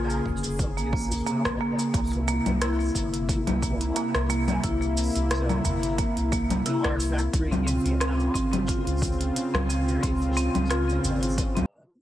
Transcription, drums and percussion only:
0.10 shaker
0.25 kick, udu
0.44 shaker
0.59 kick, shaker
0.78 shaker
0.93 kick
1.10 udu, shaker
1.27 shaker
1.45 kick, cross-stick, shaker
1.79 shaker
1.94 kick, closed hi-hat, shaker
2.13 shaker
2.28 shaker
2.46 closed hi-hat, low conga, shaker
2.62 cross-stick, closed hi-hat, shaker
2.80 shaker
2.95 kick, shaker
3.14 closed hi-hat, shaker
3.29 kick, closed hi-hat, shaker
3.47 closed hi-hat, low conga, shaker
3.62 kick, shaker
3.81 closed hi-hat, shaker
3.96 closed hi-hat, shaker
4.15 cross-stick, shaker
4.30 shaker
4.48 low conga, shaker
4.64 kick, closed hi-hat, shaker
4.82 shaker
4.97 shaker
5.16 closed hi-hat, shaker
5.31 cross-stick, closed hi-hat, shaker
5.49 low conga, shaker
5.65 udu, shaker
5.83 closed hi-hat, shaker
5.98 kick, closed hi-hat, shaker
6.17 closed hi-hat, shaker
6.32 kick, shaker
6.50 closed hi-hat, low conga, shaker
6.66 closed hi-hat, shaker
6.84 kick, cross-stick, closed hi-hat, shaker
7.00 shaker
7.18 shaker
7.33 kick, closed hi-hat, shaker
7.52 low conga, shaker
7.68 shaker
7.86 closed hi-hat, shaker
8.01 cross-stick, closed hi-hat, shaker
8.20 shaker
8.35 kick, shaker
8.53 closed hi-hat, low conga, shaker
8.68 kick, closed hi-hat, shaker
8.87 closed hi-hat, shaker
9.02 kick, shaker
9.21 closed hi-hat, shaker
9.36 closed hi-hat, shaker
9.55 cross-stick, low conga, shaker
9.70 shaker
9.88 shaker
10.03 kick, closed hi-hat, shaker
10.22 shaker
10.37 shaker
10.55 closed hi-hat, low conga, shaker
10.71 cross-stick, closed hi-hat, shaker
10.89 shaker
11.03 udu, shaker
11.23 closed hi-hat, shaker
11.38 kick, closed hi-hat, shaker
11.57 closed hi-hat, low conga, shaker

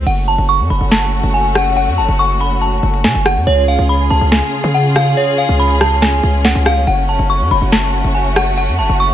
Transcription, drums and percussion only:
0.06 closed hi-hat, crash
0.38 closed hi-hat
0.70 closed hi-hat
0.92 snare, closed hi-hat
1.24 closed hi-hat
1.55 cross-stick, closed hi-hat
1.77 closed hi-hat
2.09 closed hi-hat
2.40 closed hi-hat
2.83 closed hi-hat
2.94 closed hi-hat
3.04 snare
3.15 closed hi-hat
3.26 cross-stick, closed hi-hat
3.47 closed hi-hat
3.79 closed hi-hat
4.11 closed hi-hat
4.32 snare, closed hi-hat
4.64 closed hi-hat
4.96 cross-stick, closed hi-hat
5.17 closed hi-hat
5.49 closed hi-hat
5.81 cross-stick, closed hi-hat
6.02 snare
6.23 closed hi-hat
6.34 closed hi-hat
6.45 snare
6.55 closed hi-hat
6.66 cross-stick, closed hi-hat
6.87 closed hi-hat
7.19 closed hi-hat
7.51 closed hi-hat
7.72 snare, closed hi-hat
8.04 closed hi-hat
8.36 cross-stick, closed hi-hat
8.57 closed hi-hat
8.89 closed hi-hat

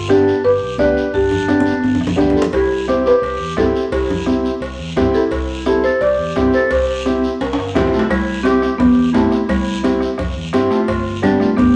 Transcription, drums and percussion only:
0.09 bombo rim, high conga, short guiro
0.28 short guiro
0.44 high conga, long guiro
0.78 bombo low, bombo rim, high conga, short guiro
0.97 short guiro
1.14 bombo low, high conga, long guiro
1.31 low conga
1.48 bombo rim, high conga, short guiro
1.60 high conga
1.66 short guiro
1.72 high conga
1.84 high conga, long guiro
1.95 low conga
2.01 bombo rim
2.07 low conga
2.18 bombo low, bombo rim, low conga, short guiro
2.30 low conga
2.37 short guiro
2.42 low conga
2.53 bombo low, cowbell, high conga, long guiro
2.88 bombo rim, high conga, short guiro
3.06 short guiro
3.23 cowbell, high conga, long guiro
3.57 bombo low, bombo rim, high conga, low timbale, short guiro
3.76 short guiro
3.92 bombo low, cowbell, high conga, long guiro
4.10 low conga
4.26 bombo rim, high conga, short guiro
4.45 short guiro
4.62 cowbell, high conga, long guiro
4.97 bombo low, bombo rim, high conga, low conga, low timbale, short guiro
5.14 short guiro
5.31 bombo low, cowbell, long guiro
5.66 bombo rim, high conga, short guiro
5.84 short guiro
6.01 cowbell, high conga, long guiro
6.36 bombo low, bombo rim, high conga, low timbale, short guiro
6.53 short guiro
6.71 bombo low, cowbell, high conga, long guiro
7.06 bombo rim, high conga, short guiro
7.24 short guiro
7.41 cowbell, high conga, high timbale, long guiro
7.53 high timbale
7.59 bombo rim
7.75 bombo low, bombo rim, high conga, low conga, low timbale, short guiro
7.87 low timbale
7.93 short guiro
7.99 low timbale
8.10 bombo low, bombo rim, cowbell, high conga, long guiro
8.45 bombo rim, cowbell, high conga, short guiro
8.62 bombo rim, short guiro
8.80 bombo low, bombo rim, cowbell, high conga, low conga, long guiro
9.14 bombo low, bombo rim, cowbell, high conga, low timbale, short guiro
9.32 bombo rim, short guiro
9.49 bombo low, bombo rim, cowbell, high conga, long guiro
9.84 bombo rim, cowbell, high conga, short guiro
10.01 bombo rim, short guiro
10.18 bombo low, bombo rim, cowbell, high conga, low conga, long guiro
10.53 bombo rim, cowbell, high conga, short guiro
10.71 bombo rim, short guiro
10.88 bombo low, bombo rim, cowbell, high conga, long guiro
11.23 bombo rim, cowbell, high conga, short guiro
11.40 bombo rim, short guiro
11.57 bombo low, bombo rim, cowbell, high conga, low conga, long guiro

